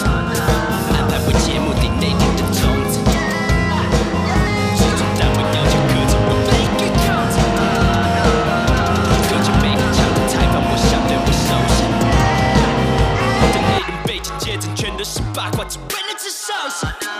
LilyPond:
<<
  \new Staff \with { instrumentName = "Clean electric guitar" } { \time 4/4 \key ees \major \tempo 4 = 139 f8 bes8 ees'8 g'8 bes8 ees'8 bes8 ees'8 | f8 aes8 c'8 f'16 g'16 aes8 c'8 aes8 c'8 | f8 aes8 c'8 f'16 g'16 aes8 c'8 aes8 c'8 | ees8 aes8 c'8 aes'8 aes8 c'8 aes8 c'8 |
f8 bes8 ees'8 g'8 bes8 ees'8 bes8 ees'8 | f8 aes8 c'8 g'8 aes8 c'8 aes8 c'8 | f8 f8 c'8 c'16 d'16 f8 c'8 f8 bes16 c'16 | <ees g'>8 c'8 bes8 c'8 bes8 g'8 c'8 g'8 | }
  \new Staff \with { instrumentName = "Overdriven electric guitar" } { \time 4/4 \key ees \major r1 | r1 | r1 | <aes, ees aes c' ees'>8 <aes c' ees'>8 <aes, ees aes c' ees'>8 <aes c' ees'>8 <ees aes c' ees'>8 <aes c' ees'>8 <aes, ees aes c' ees'>8 <aes c' ees'>8 |
<ees g bes f'>8 <g bes f'>8 <ees g bes f'>8 <g bes f'>8 <ees g bes f'>8 <g bes f'>8 <ees g bes f'>8 <g bes f'>8 | <f aes c' g'>8 <aes c' g'>8 <f aes c' g'>8 <aes c' g'>8 <f aes c' g'>8 <aes c' g'>8 <f aes c' g'>8 <aes c' g'>8 | <bes, d bes c' f'>8 <bes c' f'>8 <bes, d bes c' f'>8 <bes c' f'>8 <d bes c' f'>8 <bes c' f'>8 <bes, d bes c' f'>8 <bes c' f'>8 | <c ees bes c' g'>8 <bes c' g'>8 <c ees bes c' g'>8 <bes c' g'>8 <ees bes c' g'>8 <bes c' g'>8 <c ees bes c' g'>8 <bes c' g'>8 | }
  \new Staff \with { instrumentName = "Picked electric bass" } { \clef bass \time 4/4 \key ees \major ees,4~ ees,16 r16 ees,8 g,8 f,8 ees,8 ees,8 | f,8 f,4 g,8 f,8 ees,4 r8 | f,4~ f,16 r16 f,8 aes,8 g,8 f,8 g,,8 | aes,,8 aes,,4 c,8 bes,,8 aes,,4 r8 |
ees,4~ ees,16 r16 ees,8 g,8 f,8 ees,8 ees,8 | f,8 f,4 aes,8 g,8 f,4 r8 | bes,,4~ bes,,16 r16 bes,,8 d,8 c,8 bes,,8 bes,,8 | c,8 c,8 d,8 c,8 g,,8 bes,,4 g,,8 | }
  \new DrumStaff \with { instrumentName = "Drums" } \drummode { \time 4/4 <hh bd>8 hho8 <hh bd sn>8 hho8 <hh bd>8 hho8 <hh bd sn>8 hho8 | <hh bd>8 hho8 <hh bd sn>8 hho8 <hh bd>8 hho8 <hh bd sn>8 hho8 | <hh bd>8 hho8 <hh bd sn>8 hho8 <hh bd>8 hho8 <hh bd sn>8 hho8 | <hh bd>8 hho8 <hh bd sn>8 hho8 <hh bd>8 hho8 <hh bd sn>8 hho8 |
<hh bd>8 hho8 <hh bd sn>8 hho8 <hh bd>8 hho8 <hh bd sn>8 hho8 | <hh bd>8 hho8 <hh bd sn>8 hho8 <hh bd>8 hho8 <hh bd sn>8 hho8 | <hh bd>8 hho8 <hh bd sn>8 hho8 <hh bd>8 hho8 <hh bd sn>8 hho8 | <cymc bd>8 hho8 <hh bd sn>8 hho8 <hh bd>8 hho8 <hh bd sn>8 hho8 | }
>>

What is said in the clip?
安排为节目里内定的种子，制作单位要求克制我每个用字。各界媒体抢着采访我，想对我手势。的内容背景接着全都是八卦，只为了吃寿司，